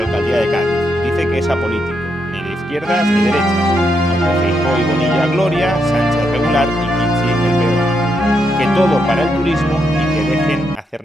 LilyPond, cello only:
\new Staff \with { instrumentName = "Cello" } { \time 6/8 \key f \minor \tempo 4. = 45 r2. | aes'8 g'8 f'8 ees'4. | d'4 f'8 f'4. | aes'8 g'8 f'16 des'16 ees'4. | }